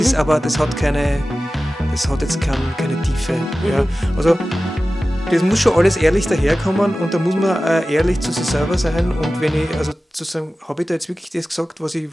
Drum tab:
HH |----------------|----------------|----------------|----------------|
CP |----x-------x---|----x-------x---|----x-------x---|----x-----------|
SD |----o-------o---|----o-------o---|----o-------o---|----o-----------|
BD |o-----o-o-------|o--o----o-----o-|o-----o-o-------|o--o------------|

HH |x-xxx-xxx-x-x-x-|
CP |----x-------x---|
SD |----o-------o---|
BD |o-----o-o-------|